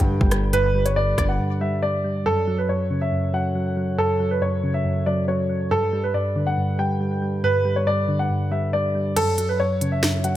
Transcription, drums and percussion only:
0, 0, Header, 1, 2, 480
1, 0, Start_track
1, 0, Tempo, 431655
1, 592, Time_signature, 4, 2, 24, 8
1, 11520, End_track
2, 0, Start_track
2, 0, Title_t, "Drums"
2, 233, Note_on_c, 9, 36, 100
2, 344, Note_off_c, 9, 36, 0
2, 349, Note_on_c, 9, 42, 82
2, 352, Note_on_c, 9, 37, 111
2, 460, Note_off_c, 9, 42, 0
2, 463, Note_off_c, 9, 37, 0
2, 591, Note_on_c, 9, 42, 80
2, 702, Note_off_c, 9, 42, 0
2, 952, Note_on_c, 9, 42, 79
2, 1063, Note_off_c, 9, 42, 0
2, 1311, Note_on_c, 9, 36, 93
2, 1312, Note_on_c, 9, 37, 103
2, 1313, Note_on_c, 9, 42, 82
2, 1422, Note_off_c, 9, 36, 0
2, 1424, Note_off_c, 9, 37, 0
2, 1425, Note_off_c, 9, 42, 0
2, 10191, Note_on_c, 9, 42, 79
2, 10192, Note_on_c, 9, 49, 90
2, 10303, Note_off_c, 9, 42, 0
2, 10303, Note_off_c, 9, 49, 0
2, 10431, Note_on_c, 9, 42, 79
2, 10542, Note_off_c, 9, 42, 0
2, 10913, Note_on_c, 9, 42, 83
2, 11024, Note_off_c, 9, 42, 0
2, 11151, Note_on_c, 9, 26, 97
2, 11151, Note_on_c, 9, 38, 120
2, 11152, Note_on_c, 9, 42, 70
2, 11262, Note_off_c, 9, 26, 0
2, 11262, Note_off_c, 9, 38, 0
2, 11263, Note_off_c, 9, 42, 0
2, 11388, Note_on_c, 9, 42, 81
2, 11499, Note_off_c, 9, 42, 0
2, 11520, End_track
0, 0, End_of_file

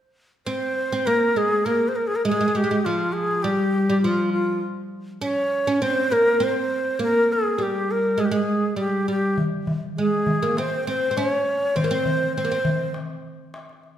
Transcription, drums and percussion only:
0, 0, Header, 1, 2, 480
1, 0, Start_track
1, 0, Tempo, 594059
1, 1820, Time_signature, 4, 2, 24, 8
1, 11291, End_track
2, 0, Start_track
2, 0, Title_t, "Darbuka"
2, 7576, Note_on_c, 9, 64, 63
2, 7656, Note_off_c, 9, 64, 0
2, 7816, Note_on_c, 9, 64, 66
2, 7896, Note_off_c, 9, 64, 0
2, 7940, Note_on_c, 9, 62, 20
2, 8021, Note_off_c, 9, 62, 0
2, 8295, Note_on_c, 9, 64, 67
2, 8376, Note_off_c, 9, 64, 0
2, 8417, Note_on_c, 9, 62, 23
2, 8498, Note_off_c, 9, 62, 0
2, 8541, Note_on_c, 9, 63, 55
2, 8622, Note_off_c, 9, 63, 0
2, 8662, Note_on_c, 9, 62, 20
2, 8743, Note_off_c, 9, 62, 0
2, 9023, Note_on_c, 9, 63, 54
2, 9104, Note_off_c, 9, 63, 0
2, 9145, Note_on_c, 9, 62, 21
2, 9226, Note_off_c, 9, 62, 0
2, 9263, Note_on_c, 9, 62, 21
2, 9344, Note_off_c, 9, 62, 0
2, 9503, Note_on_c, 9, 64, 64
2, 9584, Note_off_c, 9, 64, 0
2, 9742, Note_on_c, 9, 64, 69
2, 9822, Note_off_c, 9, 64, 0
2, 9864, Note_on_c, 9, 62, 24
2, 9945, Note_off_c, 9, 62, 0
2, 10220, Note_on_c, 9, 64, 77
2, 10301, Note_off_c, 9, 64, 0
2, 10342, Note_on_c, 9, 62, 24
2, 10423, Note_off_c, 9, 62, 0
2, 10458, Note_on_c, 9, 63, 53
2, 10539, Note_off_c, 9, 63, 0
2, 10583, Note_on_c, 9, 62, 20
2, 10664, Note_off_c, 9, 62, 0
2, 10940, Note_on_c, 9, 63, 52
2, 11020, Note_off_c, 9, 63, 0
2, 11064, Note_on_c, 9, 62, 22
2, 11144, Note_off_c, 9, 62, 0
2, 11178, Note_on_c, 9, 62, 20
2, 11259, Note_off_c, 9, 62, 0
2, 11291, End_track
0, 0, End_of_file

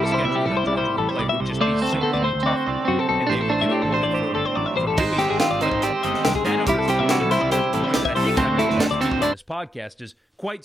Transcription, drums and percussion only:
0, 0, Header, 1, 2, 480
1, 0, Start_track
1, 0, Tempo, 422238
1, 1835, Time_signature, 4, 2, 24, 8
1, 10621, End_track
2, 0, Start_track
2, 0, Title_t, "Drums"
2, 5657, Note_on_c, 9, 49, 99
2, 5659, Note_on_c, 9, 36, 115
2, 5771, Note_off_c, 9, 49, 0
2, 5772, Note_off_c, 9, 36, 0
2, 5899, Note_on_c, 9, 38, 36
2, 5899, Note_on_c, 9, 42, 70
2, 6013, Note_off_c, 9, 38, 0
2, 6013, Note_off_c, 9, 42, 0
2, 6135, Note_on_c, 9, 38, 118
2, 6135, Note_on_c, 9, 42, 86
2, 6249, Note_off_c, 9, 38, 0
2, 6249, Note_off_c, 9, 42, 0
2, 6376, Note_on_c, 9, 42, 71
2, 6489, Note_off_c, 9, 42, 0
2, 6497, Note_on_c, 9, 36, 69
2, 6610, Note_off_c, 9, 36, 0
2, 6618, Note_on_c, 9, 42, 86
2, 6731, Note_off_c, 9, 42, 0
2, 6860, Note_on_c, 9, 42, 71
2, 6974, Note_off_c, 9, 42, 0
2, 6982, Note_on_c, 9, 38, 34
2, 7096, Note_off_c, 9, 38, 0
2, 7102, Note_on_c, 9, 38, 115
2, 7102, Note_on_c, 9, 42, 100
2, 7216, Note_off_c, 9, 38, 0
2, 7216, Note_off_c, 9, 42, 0
2, 7219, Note_on_c, 9, 36, 75
2, 7333, Note_off_c, 9, 36, 0
2, 7338, Note_on_c, 9, 42, 71
2, 7452, Note_off_c, 9, 42, 0
2, 7578, Note_on_c, 9, 42, 106
2, 7579, Note_on_c, 9, 36, 109
2, 7691, Note_off_c, 9, 42, 0
2, 7693, Note_off_c, 9, 36, 0
2, 7818, Note_on_c, 9, 38, 36
2, 7818, Note_on_c, 9, 42, 82
2, 7932, Note_off_c, 9, 38, 0
2, 7932, Note_off_c, 9, 42, 0
2, 8060, Note_on_c, 9, 38, 110
2, 8060, Note_on_c, 9, 42, 99
2, 8174, Note_off_c, 9, 38, 0
2, 8174, Note_off_c, 9, 42, 0
2, 8310, Note_on_c, 9, 38, 34
2, 8310, Note_on_c, 9, 42, 75
2, 8424, Note_off_c, 9, 38, 0
2, 8424, Note_off_c, 9, 42, 0
2, 8543, Note_on_c, 9, 42, 97
2, 8657, Note_off_c, 9, 42, 0
2, 8788, Note_on_c, 9, 42, 71
2, 8901, Note_off_c, 9, 42, 0
2, 9024, Note_on_c, 9, 38, 111
2, 9024, Note_on_c, 9, 42, 99
2, 9137, Note_off_c, 9, 38, 0
2, 9137, Note_off_c, 9, 42, 0
2, 9153, Note_on_c, 9, 36, 80
2, 9267, Note_off_c, 9, 36, 0
2, 9275, Note_on_c, 9, 46, 86
2, 9389, Note_off_c, 9, 46, 0
2, 9517, Note_on_c, 9, 36, 122
2, 9519, Note_on_c, 9, 42, 98
2, 9631, Note_off_c, 9, 36, 0
2, 9632, Note_off_c, 9, 42, 0
2, 9767, Note_on_c, 9, 42, 68
2, 9881, Note_off_c, 9, 42, 0
2, 9890, Note_on_c, 9, 38, 35
2, 10003, Note_off_c, 9, 38, 0
2, 10007, Note_on_c, 9, 38, 112
2, 10007, Note_on_c, 9, 42, 93
2, 10121, Note_off_c, 9, 38, 0
2, 10121, Note_off_c, 9, 42, 0
2, 10248, Note_on_c, 9, 42, 70
2, 10361, Note_on_c, 9, 36, 69
2, 10362, Note_off_c, 9, 42, 0
2, 10475, Note_off_c, 9, 36, 0
2, 10479, Note_on_c, 9, 42, 85
2, 10593, Note_off_c, 9, 42, 0
2, 10621, End_track
0, 0, End_of_file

